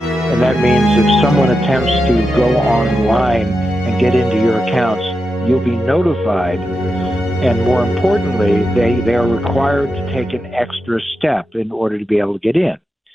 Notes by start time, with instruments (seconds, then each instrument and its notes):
Already playing: double bass section E2, cello section E3, viola section F#4 A#4, violin section E5
0.43 double bass section D#2, cello section G#3, violin section G#5
0.84 viola section F#4 B4
1.27 cello section F#3, violin section F#5
1.70 double bass section C#2, cello section F3, viola section G#4 C#5, violin section F5
2.16 cello section D#3, viola section G#4 C#5, violin section D#5
2.63 cello section F3, violin section F5
2.88 cello section G#3, violin section G#5
3.13 double bass section F#2, cello section F#3, violin section F#5
3.66 viola section A#4 C#5
4.69 double bass section F#2
5.26 viola section A#4 C#5
6.38 double bass section F#2, timpani F#2, cello section F#3, viola section F#4 A#4, violin section F#5
6.45 timpani F#2
6.52 timpani F#2
6.59 timpani F#2
6.66 timpani F#2
6.73 timpani F#2
6.80 timpani F#2
6.86 timpani F#2
6.92 timpani F#2
6.99 timpani F#2
7.05 timpani F#2
7.12 timpani F#2
7.19 timpani F#2
7.25 timpani F#2
7.32 timpani F#2
7.38 timpani F#2
7.45 timpani F#2
7.51 timpani F#2
7.57 timpani F#2
7.64 timpani F#2
7.70 timpani F#2
7.77 timpani F#2
7.83 timpani F#2
7.90 timpani F#2
7.98 timpani F#2
8.04 timpani F#2
8.11 timpani F#2
8.18 timpani F#2
8.24 timpani F#2
8.32 timpani F#2
8.38 timpani F#2
8.44 timpani F#2
8.51 timpani F#2
8.58 timpani F#2
8.65 timpani F#2
8.72 timpani F#2
8.78 timpani F#2
8.85 timpani F#2
8.92 timpani F#2
8.98 timpani F#2
9.05 timpani F#2
9.11 timpani F#2
9.18 timpani F#2
9.24 timpani F#2
9.31 timpani F#2
9.38 timpani F#2
9.44 timpani F#2
9.50 timpani F#2
9.56 timpani F#2
9.63 timpani F#2
9.69 timpani F#2
9.77 timpani F#2
9.83 timpani F#2
9.90 timpani F#2
9.97 timpani F#2
10.03 timpani F#2
10.09 timpani F#2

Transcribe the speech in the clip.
And that means if someone attempts to go online and get into your accounts, you'll be notified. And more importantly, they, they are required to take an extra step in order to be able to get in.